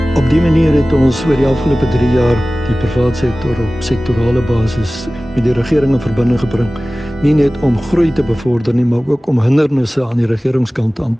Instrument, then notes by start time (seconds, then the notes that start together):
pipe organ
Already playing: E1 E2 E3 A3 C4
0.06 B4
1.11 E1 E2 F#3 B3 D#4 A4
3.00 B4
3.12 A4
3.23 G4
3.35 A4
3.47 F#4
4.87 E1 E2 B2 G3 B3 E4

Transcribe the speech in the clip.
Op dié manier het ons oor die afgelope 3 jaar die private sektor op sektorale basis met die regering in verbinding gebring. Nie net om groei te bevorder nie, maar ook om hindernisse aan die regeringskant aan